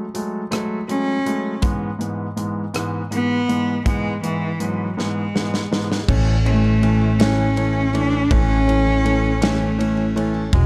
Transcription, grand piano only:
0.14 F#3 G#3 A3
0.51 F#3 G#3 A3
0.88 F#3 G#3 A3
1.26 F#3 G#3 A3
1.62 G#2 E3 G#3 B3
1.99 G#2 E3 G#3 B3
2.36 G#2 E3 G#3 B3
2.74 G#2 E3 G#3 B3
3.11 G#2 E3 G#3 B3
3.48 G#2 E3 G#3 B3
3.85 G#2 E3 G#3 B3
4.23 G#2 E3 G#3 B3
4.60 G#2 E3 G#3 B3
4.97 G#2 E3 G#3 B3
5.35 G#2 E3 G#3 B3
5.71 G#2 E3 G#3 B3
6.08 E3 A3 C#4
6.45 E3 A3 C#4
6.82 E3 A3 C#4
7.20 E3 A3 C#4
7.57 E3 A3 C#4
7.94 E3 A3 C#4
8.31 E3 A3 C#4
8.67 E3 A3 C#4
9.04 E3 A3 C#4
9.41 E3 A3 C#4
9.78 E3 A3 C#4
10.16 E3 A3 C#4
10.52 E3 F#3 G#3

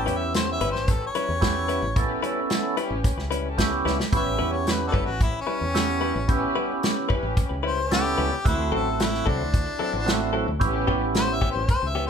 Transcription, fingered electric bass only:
0.07 E2
0.61 G1
0.74 A1
1.29 E2
1.82 A1
2.90 A1
3.17 C#2
3.85 C#2
4.13 A1
4.26 A1
4.40 E2
4.93 G1
5.07 A1
5.61 E2
6.16 A1
7.23 A1
7.50 C#2
8.18 C#2
8.46 D2
8.58 D2
8.71 A1
9.27 C2
9.39 D2
9.93 A1
10.48 D2
10.61 A1
11.56 A1
11.83 C#2

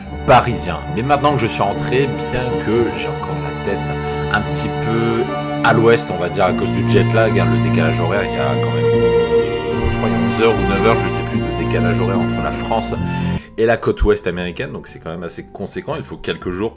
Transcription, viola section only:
0.90 D4
1.72 A#4
3.30 A4
4.89 G4
5.28 D4
6.48 F4
8.13 A#4
9.73 G4
11.34 F4

